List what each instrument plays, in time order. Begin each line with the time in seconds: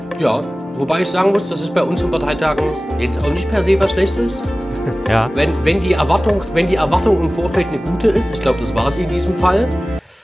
Already playing: ambient pad D2 C3 F3 D4, tine electric piano F3 C4 D4 E4 A4
0.11 steel pan F4, cross-stick, shaker
0.29 shaker
0.40 tine electric piano F3 C4 D4 E4 A4, steel pan F4, shaker
0.60 shaker
0.74 shaker
0.90 steel pan A4, cross-stick, shaker
1.01 tine electric piano F3 C4 D4 E4 A4, shaker
1.21 steel pan C4, shaker
1.35 cross-stick, shaker
1.52 steel pan E4, shaker
1.65 steel pan C4, shaker
1.82 steel pan C4, shaker
1.93 sub bass G1, tine electric piano A#3 C4 D4, steel pan C4, kick, open hi-hat, shaker
1.97 ambient pad F3 G3 A#3, tine electric piano F4 A4, nylon-string guitar F4
2.13 open hi-hat, shaker
2.27 steel pan F4, shaker
2.44 sub bass F1, shaker
2.58 steel pan G4, nylon-string guitar G4, kick, cross-stick, open hi-hat, shaker
2.75 open hi-hat, shaker
2.87 sub bass D2, tine electric piano A#3 C4 D4 F4, steel pan G4, shaker
2.92 tine electric piano A4
3.06 nylon-string guitar F4, open hi-hat, shaker
3.20 nylon-string guitar A4, kick, open hi-hat, shaker
3.37 steel pan A4, cross-stick, shaker
3.51 nylon-string guitar A#4, shaker
3.68 steel pan C4, open hi-hat, shaker
3.82 nylon-string guitar A4, kick, cross-stick, open hi-hat, shaker
3.99 steel pan F4, shaker
4.13 sub bass G1, steel pan C4, nylon-string guitar F4, shaker
4.30 steel pan C4, open hi-hat, shaker
4.40 sub bass G1, tine electric piano A#3 C4 D4, steel pan C4, open hi-hat, shaker
4.44 tine electric piano F4 A4, nylon-string guitar A4, kick
4.61 open hi-hat, shaker
4.75 steel pan F4, shaker
4.92 sub bass F1, shaker
5.06 steel pan G4, kick, cross-stick, open hi-hat, shaker
5.23 open hi-hat, shaker
5.35 sub bass D2, tine electric piano A#3 C4 D4 F4 A4, steel pan G4, shaker
5.54 open hi-hat, shaker
5.68 kick, open hi-hat, shaker
5.85 steel pan A4, shaker
5.99 shaker
6.16 steel pan C4, open hi-hat, shaker
6.29 sub bass F1, kick, cross-stick, open hi-hat, shaker
6.47 steel pan F4, shaker
6.61 sub bass A#1, steel pan C4, shaker
6.78 sub bass G1, steel pan C4, open hi-hat, shaker
6.87 tine electric piano F3 C4 D4
6.91 sub bass D2, ambient pad D3 C4 E5, steel pan C4, nylon-string guitar F4, tine electric piano A4 E5, kick, open hi-hat, shaker
7.09 open hi-hat, shaker
7.23 steel pan E4, shaker
7.40 sub bass C2, shaker
7.53 steel pan F4, nylon-string guitar G4, kick, cross-stick, open hi-hat, shaker
7.72 open hi-hat, shaker
7.83 sub bass A1, tine electric piano F3 C4 D4 E4 A4, steel pan F4, shaker
8.02 open hi-hat, shaker
8.16 nylon-string guitar A4, kick, open hi-hat, shaker
8.33 steel pan A4, cross-stick, shaker
8.47 nylon-string guitar A#4, shaker
8.64 steel pan C4, open hi-hat, shaker
8.78 nylon-string guitar A4, kick, cross-stick, open hi-hat, shaker
8.95 steel pan E4, shaker
9.08 sub bass D2, steel pan C4, nylon-string guitar F4, shaker
9.26 steel pan C4, open hi-hat, shaker
9.36 sub bass D2, tine electric piano F3 C4 D4, kick, open hi-hat
9.40 steel pan C4, tine electric piano E4 A4, nylon-string guitar A4, shaker
9.57 open hi-hat, shaker
9.71 steel pan E4, shaker
9.87 sub bass C2, shaker